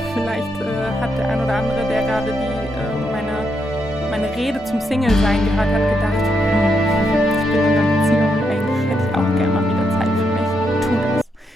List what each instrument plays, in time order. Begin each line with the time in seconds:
Already playing: double bass section G1, grand piano G2 D4 D5, cello section G2, harp A3, french horn E4, violin section D5 A5, viola section D5
0.35 french horn D4
0.69 harp C3
0.73 harp G3
0.77 harp E4
0.82 grand piano C2, double bass section C2, harp D5, violin section E5
0.86 cello section C3, french horn C4, violin section G5
1.89 grand piano E4 D5
2.43 french horn B3
2.78 harp D3
2.83 harp F#3
2.87 harp E4
2.92 grand piano D2, double bass section D2, harp D5, viola section D5
2.96 cello section D3, french horn A3, violin section F#5
4.01 cello section F#3, grand piano E4 D5
4.56 cello section A3
4.91 harp G2
4.96 harp A3
5.01 harp D4
5.05 grand piano G2, double bass section G2, viola section A3, violin section D4, harp D5
5.09 concert bass drum, crash
5.60 cello section D3, french horn section D4, clarinet D5
6.11 cello section E3, grand piano A3, french horn section E4, clarinet E5
7.12 cello section D3, french horn section D4, grand piano D4 D5, clarinet D5
8.40 cello section B2, french horn section B3, clarinet B4
8.65 cello section C3, french horn section C4, clarinet C5
8.90 cello section B2, french horn section B3, clarinet B4
8.99 harp F#2
9.03 harp A3
9.07 harp D4
9.12 double bass section F#2, cello section A2, violin section D4, harp D5
9.16 grand piano F#2, french horn section A3, viola section A3, violin section D4, clarinet A4
10.16 grand piano A3
10.65 cello section B2, french horn section B3, clarinet B4
11.16 grand piano D4 D5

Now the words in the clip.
vielleicht äh, hat der ein oder andere, der gerade die äh, meine, meine Rede zum Single-Sein gehört hat, gedacht, hm, ich bin in einer Beziehung und eigentlich hätte ich auch gerne mal wieder Zeit für mich. Tu das.